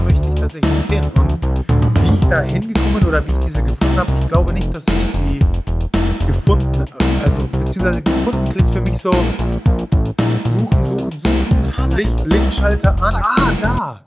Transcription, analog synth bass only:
0.00 0.11 F1 loud
0.10 0.47 D2 loud
0.63 0.81 D2 loud
0.89 1.08 D2 loud
1.16 1.35 D2 loud
1.42 1.61 C2 loud
1.69 1.88 D2 loud
1.96 2.14 D2 loud
2.22 2.59 C2 loud
2.75 2.94 C2 medium
3.02 3.20 C2 loud
3.28 3.47 C2 loud
3.55 3.74 A#1 medium
3.82 4.00 C2 loud
4.08 4.27 C2 loud
4.35 4.72 F1 loud
4.88 5.06 F1 loud
5.14 5.33 F1 loud
5.41 5.60 F1 loud
5.67 5.86 E1 medium
5.94 6.12 F1 loud
6.20 6.39 F1 loud
6.47 6.84 C2 loud
7.00 7.19 C2 loud
7.26 7.45 C2 loud
7.53 7.72 C2 loud
7.80 7.98 A#1 medium
8.06 8.25 C2 loud
8.33 8.51 C2 loud
8.59 8.97 A#1 loud
9.12 9.31 A#1 loud
9.39 9.58 A#1 loud
9.66 9.84 A#1 loud
9.92 10.11 A1 loud
10.19 10.37 A#1 loud
10.45 10.64 A#1 loud
10.72 11.09 C2 loud
11.25 11.43 C2 medium
11.51 11.70 C2 loud
11.78 11.96 C2 loud
12.04 12.23 A#1 medium
12.31 12.50 C2 loud
12.57 12.76 C2 loud
12.84 13.21 F1 loud
13.37 13.56 F1 loud
13.64 13.79 F1 loud

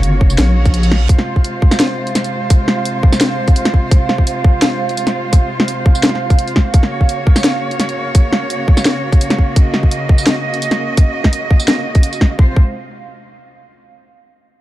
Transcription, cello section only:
0.00 1.05 C#3 medium
0.00 1.05 A#3 medium
0.00 1.05 F#4 medium
0.00 1.05 C#5 medium
1.09 6.70 C3 medium
1.09 6.70 G#3 medium
1.09 6.70 F4 medium
1.09 6.70 C5 medium
6.74 12.35 C#3 medium
6.74 12.35 A#3 medium
6.74 12.35 F#4 medium
6.74 9.53 C#5 medium
9.56 12.36 D#5 medium
12.39 12.55 C3 medium
12.39 12.55 G#3 medium
12.39 12.55 F4 medium
12.39 12.55 C5 medium

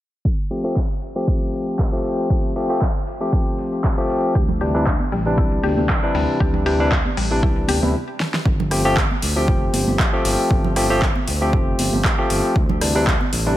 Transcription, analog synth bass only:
4.35 4.96 D2 medium
5.12 5.39 A1 medium
5.38 5.59 C2 medium
5.63 5.75 D2 loud
5.77 5.87 D2 medium
6.15 6.26 D2 medium
6.40 7.01 D2 medium
7.17 7.44 A1 medium
7.43 7.64 C2 medium
7.69 7.80 D2 loud
7.82 7.94 D2 medium
8.46 9.06 G1 medium
9.22 9.50 D2 medium
9.48 9.69 F1 medium
9.74 9.85 G1 medium
9.87 9.97 G1 loud
10.25 10.36 G1 medium
10.51 11.11 G1 loud
11.28 11.55 D2 medium
11.53 11.74 F1 medium
11.79 11.90 G1 loud
11.93 12.02 G1 loud
12.30 12.41 G1 medium
12.56 13.17 D2 loud
13.33 13.56 A1 medium

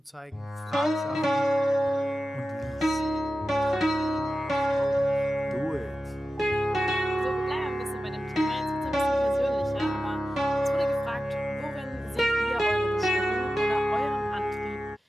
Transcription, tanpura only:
0.32 3.40 G#2 soft
1.09 1.87 C#3 soft
1.87 4.18 C#3 soft
2.62 5.73 C#2 soft
3.41 6.50 G#2 soft
4.18 4.96 C#3 soft
4.96 7.28 C#3 soft
5.73 8.83 C#2 soft
6.50 9.60 G#2 medium
7.28 8.05 C#3 soft
8.05 10.39 C#3 soft
8.83 11.92 C#2 soft
9.61 12.69 G#2 soft
10.39 11.14 C#3 soft
11.14 13.47 C#3 soft
11.92 14.97 C#2 soft
12.70 14.97 G#2 soft
13.47 14.26 C#3 medium
14.26 14.97 C#3 soft

